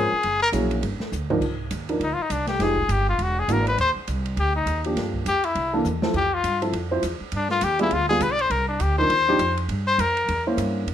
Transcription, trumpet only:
Already playing: G#4
0.43 A#4
2.03 D#4
2.14 F4
2.22 D#4
2.32 D4
2.48 G4
2.63 G#4
2.92 G4
3.10 F4
3.23 F#4
3.39 G#4
3.52 A#4
3.68 B4
3.81 C5
4.40 G4
4.56 D#4
5.28 G4
5.45 E4
6.16 G4
6.34 F4
7.36 D4
7.51 F4
7.64 G4
7.81 E4
7.93 F4
8.09 G#4
8.22 B4
8.32 D5
8.41 C5
8.51 A#4
8.69 D4
8.82 G4
8.98 C5
9.88 C5
10.01 A#4

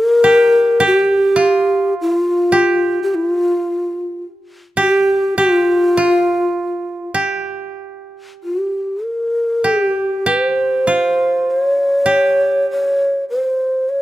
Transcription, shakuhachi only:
Already playing: G4
0.06 A#4
0.86 G4
2.01 F4
3.03 G4
3.15 E4
3.27 F4
4.80 G4
5.37 F4
8.44 G4
9.04 A#4
9.85 G4
10.27 B4
10.43 C5
11.51 C#5
12.71 C#5
13.30 C5
13.89 C#5

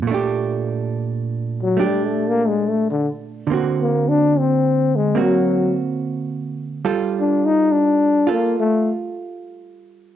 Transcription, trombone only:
1.63 F#3
1.86 G3
2.07 A3
2.28 A#3
2.48 G#3
2.69 A3
2.91 D3
3.82 A#3
4.08 D4
4.39 C4
4.96 G#3
5.22 F#3
7.20 D4
7.46 D#4
7.72 D4
8.31 A#3
8.60 A3

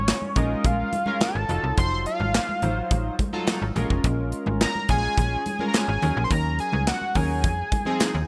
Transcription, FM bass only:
Already playing: G#1
0.36 A#1
0.65 A#1
1.35 G#1
1.49 F1
1.64 C2
1.78 F1
2.20 G#1
2.63 A1
2.91 A1
3.62 G#1
3.76 A#1
3.90 F1
4.04 A#1
4.47 G#1
4.89 A#1
5.18 A#1
5.88 G#1
6.03 D#2
6.17 A#1
6.31 D#2
6.73 C#2
7.15 D#2
7.44 F2
8.15 D#2

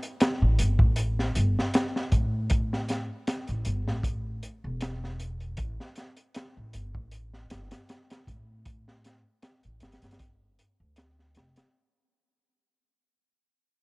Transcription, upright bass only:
0.42 A1
0.60 G1
0.79 A1
1.36 G1
2.12 A2
3.49 A1
3.66 G1
3.87 A1
4.64 E1
5.58 A1
6.57 A1
6.75 G1
6.95 A1
7.51 G1
8.27 A2
9.65 A1
9.82 G1
10.03 G1
10.80 D2
11.36 F1

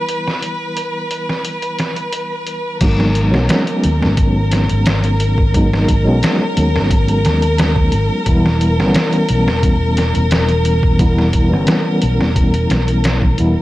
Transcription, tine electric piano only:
Already playing: E3 G3 B3 E4
2.81 F#3 G#3 B3 D#4
3.32 F#3 G#3 B3
3.37 C#4
5.54 F#3 G#3 B3 D#4
6.04 F#3 G#3 B3
6.09 C#4
8.26 E3 G3 B3 E4
8.77 E3 G3 B3
8.82 C#4
10.99 E3 G3 B3 E4
11.49 E3 G3 B3
11.55 C#4
13.38 E3 G3 B3 E4

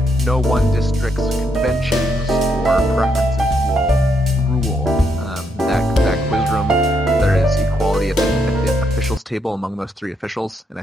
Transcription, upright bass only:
Already playing: C2
0.57 G1
1.67 F1
2.78 C2
3.51 C#2
3.88 C2
4.61 D2
4.99 E2
5.71 A1
6.08 D2
7.19 G1
8.29 C2

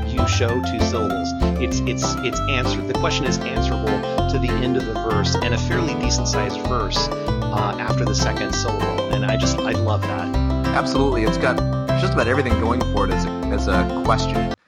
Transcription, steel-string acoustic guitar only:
Already playing: A2
0.18 G2
0.49 F2
0.79 F3 A3 C4 F4
0.94 C4 F4
1.10 C3
1.40 F3 A3 C4 F4
1.55 C4 F4
1.71 C3
2.01 E3 G3 D4 E4
2.17 D4 E4
2.33 G2
2.63 E3 G3 D4 E4
2.79 D4 E4
2.95 F2
3.26 F3 A3 C4 F4
3.56 C3
3.86 F3 A3 C4 F4
4.18 F2
4.49 F3 A3 C4 F4
4.64 C4 F4
4.80 G2
5.11 F2
5.41 E2
5.72 D3 G#3 B3 E4
6.03 B2
6.33 D3 G#3 B3 E4
6.64 E2
6.95 D3 G#3 B3 E4
7.26 A2
7.58 B2
7.88 C3
8.18 E3 G3 C4 E4
8.34 C4 E4
8.49 G2
8.79 E3 G3 C4 E4
9.11 C3
9.41 E3 G3 C4 E4
9.57 C4 E4
9.72 G2
10.03 E3 G3 C4 E4
10.18 C4 E4
10.34 C3
10.64 E3 G3 C4 E4
10.79 C4 E4
10.95 G2
11.26 E3 G3 C4 E4
11.57 C3
11.87 E3 G3 C4 E4
12.19 G2
12.50 E3 G3 C4 E4
12.80 F2
13.11 F3 A3 C4 F4
13.42 C3
13.73 F3 A3 C4 F4
13.89 C4 F4
14.04 F2
14.34 F3 A3 C4 F4

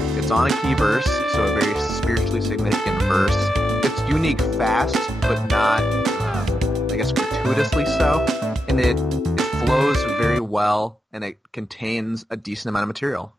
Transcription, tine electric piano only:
Already playing: C4 E4 F#4
0.01 A4
1.06 C4 E4 F#4 C5
1.33 C4 E4 F#4 A4
2.02 C4 E4 F#4 A4
2.16 B3 D4 F4 A4
3.28 B3 D4 F4 A4
3.55 B3 D4 F4 A4
4.24 B3 D4 F4 A4
4.39 C4 E4 G4 B4
5.50 C4 E4 G4 B4
5.78 C4 E4 G4 B4
6.48 C4 E4 G4 B4
6.61 C4 E4 G4 B4
7.72 C4 E4 G4 B4
8.00 C4 E4 G4 B4
8.69 C4 E4 G4 B4
8.83 C4 E4 F#4 A4
9.94 C4 E4 F#4 A4
10.22 C4 E4 F#4 A4

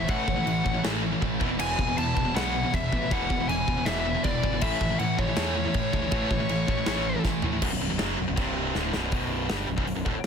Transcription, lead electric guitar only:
Already playing: E5
0.09 F#5
1.60 G#5
1.98 A5
2.36 F#5
2.74 E5
3.12 F#5
3.49 G#5
3.86 E5
4.24 D5
4.62 E5
4.99 F#5
5.19 C#5

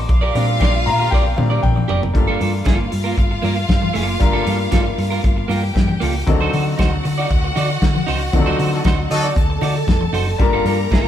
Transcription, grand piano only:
Already playing: F#3 C4 D#4 A5 C6 D6
0.35 G3 C4 D4
0.86 A#5
1.11 G5
1.36 G3 C4 D4 F5
1.63 G5
2.13 G3 A#3 D4 F4 A4
4.19 G3 A#3 D4 F4 A#4
6.27 F#3 C4 D4 D#4 A4
8.33 F3 C4 D4 D#4 A4
8.39 F#3
10.38 G3 A#3 D4 F4 A#4

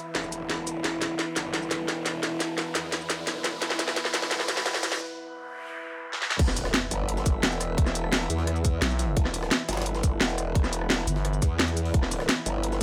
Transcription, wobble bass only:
0.15 F1
0.50 E1
0.84 E1
1.36 G1
1.88 E1
2.75 E2
3.27 B1
3.62 E1
4.14 G1
4.66 E1
6.39 E1
6.91 G1
7.43 E1
8.30 E2
9.17 E1
9.69 G1
10.21 E1
11.42 E2
11.94 E1
12.46 G1

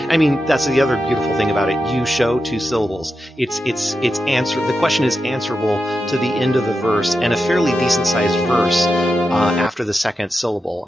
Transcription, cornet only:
Already playing: G#4
0.11 G4
3.49 G#4
3.69 F4
3.90 G4
4.12 G#4
4.32 A#4
5.15 G#4
6.42 G4
6.83 F4
7.24 G#4
7.65 G4
8.06 G#4
8.46 F4
9.30 C4

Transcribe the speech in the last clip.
I mean, that's the other beautiful thing about it. You show two syllables. It's it's it's answer. The question is answerable to the end of the verse, and a fairly decent sized verse uh, after the second syllable.